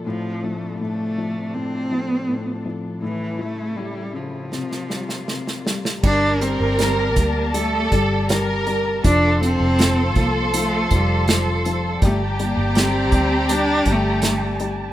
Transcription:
Already playing: F3 A4
0.06 A2 C3 F3 D4
0.44 F3 A3
0.81 A2 A3
1.18 F3
1.54 A2 C4
1.91 F3
2.28 A2
2.65 F3
3.02 A2 C#3 E3 G3 E4
3.39 A3 E4
3.76 G3
4.13 C#3 F3
4.51 C3 A#3 F4, snare
4.71 snare
4.90 G3, snare
5.09 snare
5.28 C3, snare
5.47 snare
5.66 G3, snare
5.85 snare
6.03 G1 G3 D4 G4 A#4 D5 A5, kick, crash
6.41 G3 C4, closed hi-hat
6.60 G1
6.79 G3, snare, closed hi-hat
7.15 D2 G3 A#3, kick, closed hi-hat
7.54 G3 A3 A4, closed hi-hat
7.92 G1 G3, kick, closed hi-hat
8.29 G3 A#4, snare, closed hi-hat
8.67 G3, closed hi-hat
9.04 F1 F3 D4 A4 C5 F5 C6, kick, closed hi-hat
9.41 F3 C4, closed hi-hat
9.60 F1
9.79 F3, snare, closed hi-hat
10.15 C2 F3 A#3, kick, closed hi-hat
10.54 F3 A3, closed hi-hat
10.91 F1 F3, kick, closed hi-hat
10.95 G3
11.28 F3, snare, closed hi-hat
11.65 F3, closed hi-hat
12.02 G1 G3 A3 G4 D5 G5 A5 A#5, kick, closed hi-hat
12.39 G3 A#3, closed hi-hat
12.57 G1
12.75 G3, snare, closed hi-hat
12.80 C4
13.12 D2 G3, kick, closed hi-hat
13.49 G3 D4, closed hi-hat
13.85 G1 G3, kick, closed hi-hat
13.92 A3
14.22 G3, snare, closed hi-hat
14.60 G3, closed hi-hat

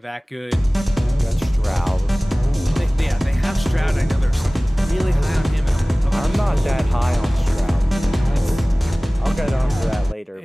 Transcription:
0.51 E2 E3, kick, closed hi-hat
0.64 E1, closed hi-hat
0.75 G3, snare, closed hi-hat, open hi-hat
0.86 E1, snare, closed hi-hat
0.97 B2, kick, snare, closed hi-hat
1.09 D3, closed hi-hat
1.20 E1 E2, closed hi-hat, open hi-hat
1.31 E1 G3, closed hi-hat
1.42 E2, kick, closed hi-hat
1.54 E1, closed hi-hat
1.64 D2, closed hi-hat, open hi-hat
1.76 E1 E2, snare, closed hi-hat
1.86 E2, kick, snare, closed hi-hat
1.98 closed hi-hat
2.09 E1 G3, closed hi-hat, open hi-hat
2.21 D1, closed hi-hat
2.31 B2, kick, closed hi-hat
2.43 E1 D3, closed hi-hat
2.54 E2, closed hi-hat, open hi-hat
2.66 E1 G3, snare, closed hi-hat
2.76 E2, kick, snare, closed hi-hat
2.88 closed hi-hat
2.98 E1 D2, closed hi-hat, open hi-hat
3.10 E1 E2, closed hi-hat
3.21 E2, kick, closed hi-hat
3.33 E2, closed hi-hat
3.43 G3, snare, closed hi-hat, open hi-hat
3.55 E1, closed hi-hat
3.66 B2, kick, closed hi-hat
3.77 D3, closed hi-hat
3.88 E1 E2, closed hi-hat, open hi-hat
4.00 E1 G3, closed hi-hat
4.10 E2, kick, closed hi-hat
4.22 E1, closed hi-hat
4.33 D2, snare, closed hi-hat, open hi-hat
4.45 E1 E2, snare, closed hi-hat
4.55 E2, kick, snare, closed hi-hat
4.67 closed hi-hat
4.77 E1 G3, closed hi-hat, open hi-hat
4.89 E1, closed hi-hat
5.00 B2, kick, closed hi-hat
5.12 E1 D3, closed hi-hat
5.22 E2, closed hi-hat, open hi-hat
5.34 E1 G3, snare, closed hi-hat
5.45 E2, kick, snare, closed hi-hat
5.57 closed hi-hat
5.67 E1 D2, closed hi-hat, open hi-hat
5.79 D1 E2, closed hi-hat
5.90 E2, kick, closed hi-hat
6.01 E1, closed hi-hat
6.12 G3, closed hi-hat, open hi-hat
6.24 E1, snare, closed hi-hat
6.34 B2, kick, snare, closed hi-hat
6.46 D3, closed hi-hat
6.57 E1 E2, closed hi-hat, open hi-hat
6.69 E1 G3, closed hi-hat
6.79 E2, kick, closed hi-hat
6.91 E2, closed hi-hat
7.02 E2, snare, closed hi-hat, open hi-hat
7.13 E1 B2, snare, closed hi-hat
7.24 F2, kick, snare, closed hi-hat, open hi-hat
7.36 E2, closed hi-hat
7.46 E1 E2, closed hi-hat, open hi-hat
7.58 E1, closed hi-hat
7.69 E2, kick, closed hi-hat
7.81 E1, closed hi-hat
7.91 G3, snare, closed hi-hat, open hi-hat
8.03 E1, snare, closed hi-hat
8.14 B2, kick, snare, closed hi-hat
8.25 D3, closed hi-hat
8.36 E1 E2, closed hi-hat, open hi-hat
8.48 E1 G3, closed hi-hat
8.58 E2, kick, closed hi-hat
8.70 E1, closed hi-hat
8.81 D2, closed hi-hat, open hi-hat
8.92 E1 E2, snare, closed hi-hat
9.03 E2, kick, snare, closed hi-hat
9.15 closed hi-hat
9.26 E1 G3, closed hi-hat, open hi-hat
9.37 D1, closed hi-hat
9.48 B2, kick, closed hi-hat
9.60 E1 D3, closed hi-hat
9.70 E2, closed hi-hat, open hi-hat
9.82 E1 G3, snare, closed hi-hat
9.93 E2, kick, snare, closed hi-hat
10.05 closed hi-hat

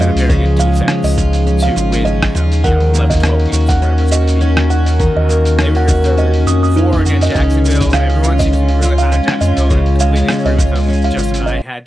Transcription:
Already playing: C#3 F3 G#3 C#4 G#4
0.00 F2 F4 D#5, cabasa
0.15 C#2, open hi-hat, cabasa
0.29 C#3 D#4, kick, cabasa
0.46 open hi-hat
0.59 G#3 F5, cabasa
0.76 cabasa
0.88 C#4, cross-stick, cabasa
1.03 C#2 D#5, open hi-hat
1.17 F4, kick, cabasa
1.33 open hi-hat, cabasa
1.47 C#4, cabasa
1.63 F5, open hi-hat
1.76 G#1 F4, cabasa
1.92 open hi-hat, cabasa
2.05 C#4 D#5, cabasa
2.22 kick, cross-stick, open hi-hat
2.35 D#2 F4, cabasa
2.52 open hi-hat, cabasa
2.64 D#3 C#4 F#4 A#4 F#5, kick, cabasa
2.80 open hi-hat
2.93 A#3, cabasa
3.10 D#5, kick, open hi-hat, cabasa
3.14 open hi-hat
3.17 open hi-hat
3.20 C#4, cross-stick, open hi-hat, cabasa
3.40 open hi-hat
3.46 open hi-hat
3.52 D#2 F#4, open hi-hat, cabasa
3.61 open hi-hat
3.69 F#5, kick, open hi-hat, cabasa
3.82 C#4, cabasa
3.98 open hi-hat
4.11 F#4 D#5, cabasa
4.28 open hi-hat, cabasa
4.41 C#4, cabasa
4.57 cross-stick
4.70 F#4 F#5, cabasa
4.86 open hi-hat, cabasa
4.99 D#3, kick, cabasa
5.16 D#2 D#5
5.29 A#3, cabasa
5.45 open hi-hat, cabasa
5.59 C#4, cross-stick, cabasa
5.75 F#5, open hi-hat
5.88 F#4, kick, cabasa
6.04 open hi-hat, cabasa
6.18 C#4 D#5, cabasa
6.34 open hi-hat
6.47 F2 F#4 D#6, cabasa
6.63 D#6, cabasa
6.76 C#4 D#4, cabasa
6.93 kick, open hi-hat
7.06 F#4, cabasa
7.21 D#5, open hi-hat, cabasa
7.24 open hi-hat
7.30 C#5, open hi-hat
7.34 C#2 C#3 G#3 F4 D#5, kick, open hi-hat, cabasa
7.40 open hi-hat
7.44 open hi-hat
7.51 open hi-hat
7.65 G#3, cabasa
7.70 cabasa
7.75 cabasa
7.81 kick, open hi-hat, cabasa
7.84 cabasa
7.90 cross-stick, cabasa
7.94 C#4 F5, cabasa
8.10 open hi-hat
8.23 F4, cabasa
8.39 D#5, kick, open hi-hat, cabasa
8.53 C#4, cabasa
8.69 open hi-hat
8.82 F4, cabasa
8.98 F5, open hi-hat, cabasa
9.12 C#4, cabasa
9.28 cross-stick, open hi-hat
9.41 F2 F4 D#5, cabasa
9.57 C#2, open hi-hat, cabasa
9.70 C#3, kick, cabasa
9.86 open hi-hat
9.99 G#3 F5, cabasa
10.16 open hi-hat, cabasa
10.28 C#4, cross-stick, cabasa
10.32 cabasa
10.35 cabasa
10.38 cabasa
10.44 C#2 D#5, open hi-hat, cabasa
10.59 F4, kick, cabasa
10.76 open hi-hat, cabasa
10.79 cabasa
10.82 cabasa
10.86 C#4, cabasa
10.89 cabasa
10.93 cabasa
10.97 cabasa
11.01 F5, open hi-hat, cabasa
11.17 G#1 F4, cabasa
11.34 open hi-hat, cabasa
11.46 C#4 D#5, cabasa

